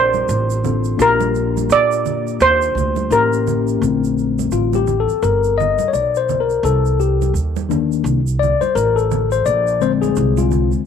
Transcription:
Already playing: upright bass A#1, tine electric piano C4 D4 F4 G4, steel pan C5
0.14 high conga, shaker
0.29 upright bass A1, shaker
0.50 shaker
0.64 tine electric piano C4 D4 F4 A4, low conga, shaker
0.84 shaker
0.97 upright bass A#1, tine electric piano A#3 D4 F4 G4, shaker
1.02 steel pan A#4
1.21 high conga, shaker
1.35 shaker
1.57 high conga, shaker
1.70 upright bass A#2, steel pan D5, shaker
1.92 shaker
2.06 low conga, shaker
2.27 shaker
2.40 upright bass D#2, steel pan C5, shaker
2.62 shaker
2.75 upright bass D2, low conga, shaker
2.96 high conga, shaker
3.10 upright bass A1, tine electric piano A#3 C#4 E4 G4, steel pan A#4, shaker
3.33 shaker
3.47 low conga, shaker
3.68 shaker
3.81 upright bass A#1, tine electric piano D3 A3 C4, shaker
4.04 shaker
4.18 shaker
4.39 high conga, shaker
4.52 upright bass A1, tine electric piano F4, shaker
4.73 tine electric piano G4, high conga, shaker
4.87 low conga, shaker
5.00 tine electric piano A4
5.08 muted upright bass stroke, shaker
5.23 upright bass G1, tine electric piano A#4, shaker
5.44 shaker
5.58 tine electric piano D#5, low conga, shaker
5.79 muted upright bass stroke, high conga, shaker
5.88 tine electric piano C#5
5.93 upright bass B1, tine electric piano D5, shaker
6.15 tine electric piano C5, shaker
6.29 low conga, shaker
6.40 tine electric piano A#4
6.50 shaker
6.63 upright bass C2, tine electric piano A4, shaker
6.86 shaker
7.00 tine electric piano G4, shaker
7.22 high conga, shaker
7.34 upright bass D#2, shaker
7.56 high conga, shaker
7.69 tine electric piano D#3 A#3 D4, low conga, shaker
7.92 shaker
8.04 upright bass C2, shaker
8.27 shaker
8.39 tine electric piano D5, low conga, shaker
8.60 tine electric piano C5, muted upright bass stroke, high conga, shaker
8.75 upright bass A1, tine electric piano A#4, shaker
8.96 tine electric piano A4, shaker
9.11 low conga, shaker
9.32 tine electric piano C5, shaker
9.46 upright bass A#1, tine electric piano D5, shaker
9.67 shaker
9.81 tine electric piano D3 G#3 C4 C5, shaker
10.02 tine electric piano G#4, high conga, shaker
10.16 upright bass C2, shaker
10.37 tine electric piano F4, high conga, shaker
10.51 low conga, shaker
10.72 muted upright bass stroke, shaker

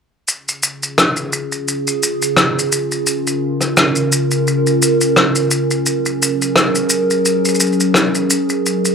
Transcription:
0.28 ambient pad C#3 C#4 F4 G#4, shaker
0.49 shaker
0.63 shaker
0.83 shaker
0.98 cross-stick, shaker
1.16 shaker
1.33 shaker
1.52 shaker
1.68 shaker
1.87 shaker
2.03 shaker
2.22 shaker
2.37 cross-stick, shaker
2.59 shaker
2.72 shaker
2.92 shaker
3.07 ambient pad A#4, shaker
3.27 shaker
3.61 cross-stick, shaker
3.77 cross-stick, shaker
3.96 shaker
4.12 shaker
4.31 shaker
4.47 shaker
4.67 shaker
4.82 shaker
5.01 shaker
5.16 cross-stick, shaker
5.35 shaker
5.51 shaker
5.71 shaker
5.85 ambient pad F#3 G#4 A#4, shaker
6.06 shaker
6.22 shaker
6.42 shaker
6.56 cross-stick, shaker
6.75 shaker
6.90 shaker
7.11 shaker
7.25 shaker
7.45 shaker
7.48 shaker
7.55 shaker
7.60 shaker
7.67 shaker
7.72 shaker
7.80 shaker
7.94 cross-stick, shaker
8.15 shaker
8.30 shaker
8.49 shaker
8.65 ambient pad G#3 B4 D#5, shaker
8.85 shaker

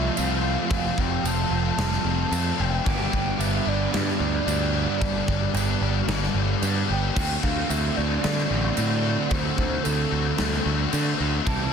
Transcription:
Already playing: overdriven electric guitar F2 C3 F3 A3 C4 F4, soft synth lead E5
0.16 picked electric bass C2, overdriven electric guitar F3 A3 C4 F4, soft synth lead F5, tambourine, crash
0.42 overdriven electric guitar F3 A3 C4 F4
0.69 picked electric bass F1, overdriven electric guitar F2 C3 F3 A3 C4 F4, soft synth lead F5, kick, crash
0.96 picked electric bass F1, overdriven electric guitar F3 A3 C4 F4, soft synth lead G5, kick
1.22 picked electric bass F1, overdriven electric guitar F3 A3 C4 F4, tambourine, crash
1.27 soft synth lead A5
1.51 picked electric bass F1, overdriven electric guitar F3 A3 C4 F4
1.77 picked electric bass F1, overdriven electric guitar F2 C3 F3 A3 C4 F4, snare, crash
1.92 snare
2.04 picked electric bass F1, overdriven electric guitar F3 A3 C4 F4
2.30 picked electric bass F2, overdriven electric guitar F3 A3 C4 F4, tambourine, crash
2.57 picked electric bass F1, overdriven electric guitar F3 A3 C4 F4, soft synth lead G5
2.84 picked electric bass G1, overdriven electric guitar G2 D3 G3 B3 D4 G4, soft synth lead G5, kick, crash
3.11 picked electric bass G1, overdriven electric guitar G3 B3 D4 G4, kick
3.38 picked electric bass G1, overdriven electric guitar G3 B3 D4 G4, soft synth lead E5, tambourine, crash
3.65 picked electric bass G1, overdriven electric guitar G3 B3 D4 G4, soft synth lead D5
3.92 overdriven electric guitar G2 D3 G3 B3 D4 G4, picked electric bass G2, soft synth lead D5, snare, crash
4.08 snare
4.19 picked electric bass D2, overdriven electric guitar G3 B3 D4 G4
4.46 picked electric bass D2, overdriven electric guitar G3 B3 D4 G4, tambourine, crash
4.73 overdriven electric guitar G3 B3 D4 G4
5.00 picked electric bass G1, overdriven electric guitar G2 D3 G3 B3 D4 G4, kick, crash
5.28 picked electric bass G1, overdriven electric guitar G3 B3 D4 G4, kick
5.54 picked electric bass G1, overdriven electric guitar G3 B3 D4 G4, tambourine, crash
5.81 picked electric bass G1, overdriven electric guitar G3 B3 D4 G4
6.07 picked electric bass G1, overdriven electric guitar G2 D3 G3 B3 D4 G4, snare, crash
6.23 snare
6.34 picked electric bass G1, overdriven electric guitar G3 B3 D4 G4
6.62 picked electric bass G2, overdriven electric guitar G3 B3 D4 G4, tambourine, crash
6.89 picked electric bass G1, overdriven electric guitar G3 B3 D4 G4, soft synth lead G5
7.15 picked electric bass D2, overdriven electric guitar D3 A3 C4 F#4, soft synth lead G5, kick, crash
7.41 picked electric bass D2, overdriven electric guitar A3 C4 F#4, soft synth lead F5, kick
7.69 picked electric bass D2, overdriven electric guitar D3 A3 C4 F#4, soft synth lead E5, tambourine, crash
7.96 picked electric bass D2, overdriven electric guitar A3 C4 F#4, soft synth lead D5
8.23 overdriven electric guitar D3 A3 C4 F#4, picked electric bass D3, snare, crash
8.38 snare
8.49 picked electric bass A1, overdriven electric guitar A3 C4 F#4
8.77 picked electric bass A2, overdriven electric guitar D3 A3 C4 F#4, soft synth lead D5, tambourine, crash
9.03 overdriven electric guitar A3 C4 F#4
9.30 picked electric bass D2, overdriven electric guitar D3 A3 C4 F#4, soft synth lead C5, kick, crash
9.57 picked electric bass D2, overdriven electric guitar A3 C4 F#4, soft synth lead C5, kick
9.83 picked electric bass D2, overdriven electric guitar D3 A3 C4 F#4, soft synth lead A4, tambourine, crash
10.11 picked electric bass D2, overdriven electric guitar A3 C4 F#4
10.38 picked electric bass D2, overdriven electric guitar D3 A3 C4 F#4, snare, crash
10.53 snare
10.64 picked electric bass D2, overdriven electric guitar A3 C4 F#4
10.91 overdriven electric guitar D3 A3 C4 F#4, picked electric bass D3, tambourine, crash
11.19 picked electric bass D2, overdriven electric guitar A3 C4 F#4
11.47 picked electric bass C2, overdriven electric guitar C3 E3 G3 C4 E4, soft synth lead A5, kick, crash

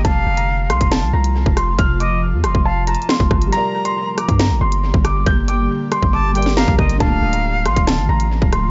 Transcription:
0.05 808-style bass F1, ambient pad C3 F3 A3 F4, flute F5, grand piano A5, kick, closed hi-hat
0.26 808-style bass F1
0.37 grand piano A#5, closed hi-hat
0.70 808-style bass C2, grand piano C6, cross-stick, closed hi-hat
0.81 808-style bass F1, kick, closed hi-hat
0.92 grand piano A5, snare, closed hi-hat
1.03 808-style bass C2
1.13 808-style bass C2, grand piano A#5
1.24 closed hi-hat
1.46 808-style bass F1, kick
1.57 grand piano C6, cross-stick, closed hi-hat
1.79 808-style bass F1, grand piano F6, kick, closed hi-hat
2.00 flute D#5, grand piano D6, closed hi-hat
2.33 808-style bass F2
2.44 808-style bass F1, grand piano C6, cross-stick, closed hi-hat
2.55 808-style bass F1, kick
2.65 flute F5, grand piano A5
2.87 flute A5, grand piano A#5, closed hi-hat
2.95 closed hi-hat
3.02 closed hi-hat
3.09 grand piano C6, snare
3.20 808-style bass F1, kick
3.31 808-style bass G1, kick, cross-stick
3.42 closed hi-hat
3.47 felt piano G3 G4
3.52 ambient pad D3 G3 A#3 G4, felt piano A#4, flute A#5, grand piano A#5, closed hi-hat
3.57 felt piano D5
3.85 grand piano C6, closed hi-hat
4.18 grand piano D6, cross-stick, closed hi-hat
4.29 808-style bass G2, kick, closed hi-hat
4.39 grand piano A#5, snare, closed hi-hat
4.50 808-style bass A1
4.61 808-style bass G1, grand piano C6
4.72 closed hi-hat
4.94 808-style bass G1, kick
5.05 grand piano D6, cross-stick, closed hi-hat
5.26 808-style bass G1, grand piano G6, kick, closed hi-hat
5.48 flute G5, grand piano D6, closed hi-hat
5.92 grand piano C6, cross-stick, closed hi-hat
6.03 808-style bass G1, kick
6.13 flute A5, grand piano D6
6.33 felt piano G3 G4 A#4, flute G5, closed hi-hat
6.38 felt piano D5
6.42 snare, closed hi-hat
6.50 closed hi-hat
6.57 flute F5, grand piano A#5, snare
6.68 808-style bass A#1, kick
6.78 808-style bass G1, flute D#5, kick, cross-stick
6.89 closed hi-hat
6.95 felt piano D3 D4
7.00 808-style bass D1, ambient pad F3 A3 F4, felt piano F4, flute F5, grand piano A5, kick, closed hi-hat
7.05 felt piano A3
7.22 808-style bass D1
7.33 grand piano A#5, closed hi-hat
7.66 808-style bass A1, grand piano C6, cross-stick, closed hi-hat
7.76 808-style bass D1, kick, closed hi-hat
7.87 grand piano A5, snare, closed hi-hat
7.98 808-style bass A1
8.09 808-style bass A1, grand piano A#5
8.20 closed hi-hat
8.42 808-style bass D1, kick
8.52 grand piano C6, cross-stick, closed hi-hat

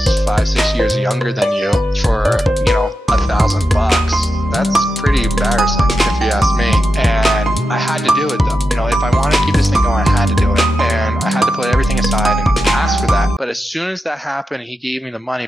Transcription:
0.06 808-style bass G#1, upright piano C5, kick, closed hi-hat
0.17 closed hi-hat
0.27 808-style bass G1, closed hi-hat
0.38 808-style bass G#1, kick, cross-stick, closed hi-hat
0.58 upright piano D#5, snare, clap, closed hi-hat
0.79 upright piano C5
0.90 808-style bass C3, closed hi-hat
1.11 closed hi-hat
1.21 cross-stick
1.42 upright piano D5, closed hi-hat
1.73 808-style bass G1, upright piano B4, kick, closed hi-hat
2.04 808-style bass F1, kick, cross-stick, closed hi-hat
2.25 808-style bass B2, upright piano D5, closed hi-hat
2.32 808-style bass F1, closed hi-hat
2.39 closed hi-hat
2.46 808-style bass G1, upright piano C5, kick
2.56 closed hi-hat
2.67 upright piano B4, kick, snare
3.08 808-style bass C2, ambient pad D#3 G3 C4, synth bell C6, upright piano D6, kick, closed hi-hat, impact
3.29 808-style bass B1
3.40 808-style bass G2, upright piano C6, kick, closed hi-hat
3.50 closed hi-hat
3.61 808-style bass D#2, closed hi-hat
3.71 808-style bass D#2, kick, cross-stick, closed hi-hat
3.91 upright piano D#6, snare, clap
4.13 upright piano C6
4.23 closed hi-hat
4.54 808-style bass G3, closed hi-hat
4.65 closed hi-hat
4.75 ambient pad F3 G#3, upright piano D6, closed hi-hat
4.96 closed hi-hat
5.06 808-style bass D#1, upright piano C6, kick
5.17 closed hi-hat
5.24 closed hi-hat
5.31 closed hi-hat
5.38 cross-stick, closed hi-hat
5.45 closed hi-hat
5.51 closed hi-hat
5.58 synth bell G#5, upright piano D#6, closed hi-hat
5.79 808-style bass F1, upright piano D6, kick
5.90 snare, closed hi-hat
5.99 upright piano C6, snare, clap
6.10 808-style bass C2
6.21 synth bell G5
6.31 closed hi-hat
6.42 808-style bass G#1, ambient pad C3 D#4, synth bell C6, upright piano D6, kick, closed hi-hat
6.63 808-style bass C2
6.73 808-style bass G#1, upright piano C6, kick, closed hi-hat
6.83 closed hi-hat
6.94 808-style bass G1, closed hi-hat
7.04 808-style bass G#1, kick, cross-stick, closed hi-hat
7.24 upright piano D#6, snare, clap
7.46 upright piano C6
7.56 808-style bass C3, closed hi-hat
7.88 closed hi-hat
7.98 closed hi-hat
8.09 ambient pad D3 G3 B3, upright piano D6, closed hi-hat
8.29 closed hi-hat
8.40 808-style bass G1, upright piano B5, kick
8.50 closed hi-hat
8.61 closed hi-hat
8.71 cross-stick, closed hi-hat
8.92 synth bell B5, upright piano D6, closed hi-hat
9.13 808-style bass G1, upright piano C6, synth bell D6, kick
9.23 closed hi-hat
9.33 upright piano B5, snare, clap
9.44 808-style bass G2
9.54 808-style bass G2, kick, cross-stick, open hi-hat
9.65 closed hi-hat
9.75 808-style bass C2, ambient pad D#3 C4, synth bell C6, upright piano D6, kick, closed hi-hat
9.96 808-style bass B1
10.06 808-style bass G2, upright piano C6, kick, closed hi-hat
10.17 closed hi-hat
10.27 808-style bass D#2, closed hi-hat
10.38 808-style bass D#2, kick, cross-stick, closed hi-hat
10.58 upright piano D#6, snare, clap
10.79 upright piano C6
10.90 closed hi-hat
11.21 808-style bass G3, closed hi-hat
11.31 closed hi-hat
11.42 ambient pad F3 G#3, upright piano D6, closed hi-hat
11.63 closed hi-hat
11.73 808-style bass D#1, upright piano C6, kick
11.84 closed hi-hat
11.90 closed hi-hat
11.97 closed hi-hat
12.04 cross-stick, closed hi-hat
12.11 closed hi-hat
12.18 closed hi-hat
12.25 synth bell G#5, upright piano D#6, closed hi-hat
12.46 808-style bass F1, upright piano D6, kick
12.56 snare, closed hi-hat
12.66 upright piano C6, snare, clap
12.77 808-style bass C2
12.88 synth bell G5
12.98 closed hi-hat
13.08 808-style bass G#1, ambient pad C3 D#4, synth bell C6, upright piano D6, kick, closed hi-hat
13.29 808-style bass C2

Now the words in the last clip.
five, six years younger than you for, you know, a thousand bucks that's pretty embarrassing if you ask me. And I had to do it though. You know, if I wanted to keep this thing going, I had to do it. And I had to put everything aside and ask for that. But as soon as that happened, he gave me the money.